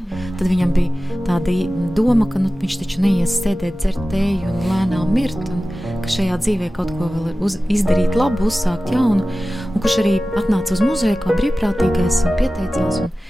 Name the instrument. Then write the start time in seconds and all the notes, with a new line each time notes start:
grand piano
0.12 F#2
0.60 C#3
1.10 A#3
1.60 C#4
2.08 C#3
3.04 A#3
3.95 D#2
4.43 A#2
4.90 D#3
5.36 F#3
5.83 A#2
6.83 D#3
7.86 F#2 A#4 D#5
8.85 A#2 F#3 C#4
9.84 A#4 C#5
10.33 A#4
10.81 C#5
11.29 B4
11.78 D#2 F#4 A#4
12.26 D#5
12.73 A#2 F#3 D#4 C#5